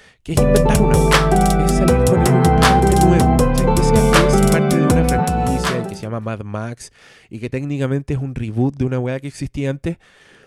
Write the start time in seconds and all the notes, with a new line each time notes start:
0.37 E1 D3 B3 G4 B4 D5 E5 D6, closed hi-hat
0.56 E3, closed hi-hat
0.65 A3 A4
0.75 E1 D3, closed hi-hat
0.94 G1 E3, open hi-hat
1.12 D3 E5, clap, closed hi-hat
1.31 E3 G3 G4 F#5, closed hi-hat
1.36 closed hi-hat
1.41 closed hi-hat
1.46 closed hi-hat
1.50 closed hi-hat
1.69 B3 E5, closed hi-hat
1.88 C2 C3 B3 B4 G5 C6, closed hi-hat
2.07 C3 E3, closed hi-hat
2.16 C2 A3 A4
2.26 C3, closed hi-hat
2.45 C2 E3, closed hi-hat
2.63 C3, clap, closed hi-hat
2.82 E3 G3 G4, closed hi-hat
2.87 closed hi-hat
2.92 closed hi-hat
2.96 closed hi-hat
3.01 F#3 F#4, closed hi-hat
3.20 C2 E3 B3 E4, closed hi-hat
3.39 D1 D3 B3 B4 C5 F#5 D6, closed hi-hat
3.58 F#3, closed hi-hat
3.67 A3 A4
3.77 D1 D3, closed hi-hat
3.96 F#1 A3, open hi-hat
4.14 D3 D5, clap, closed hi-hat
4.33 G3 G4 E5, closed hi-hat
4.38 closed hi-hat
4.43 closed hi-hat
4.47 closed hi-hat
4.52 closed hi-hat
4.71 C4 D5, closed hi-hat
4.90 B1 E3 B3 B4 F#5 A5 E6, closed hi-hat
5.09 F#3, closed hi-hat
5.18 F#3 A3 A4
5.27 B1 E3, closed hi-hat
5.46 B1 F#3, open hi-hat
5.65 E3 E5, clap, closed hi-hat
5.84 F#3 G3 G4, closed hi-hat
5.89 closed hi-hat
5.94 closed hi-hat
5.98 closed hi-hat
6.03 F#3 F#4 D5, closed hi-hat
6.21 E3 B3 E4 E5, clap, open hi-hat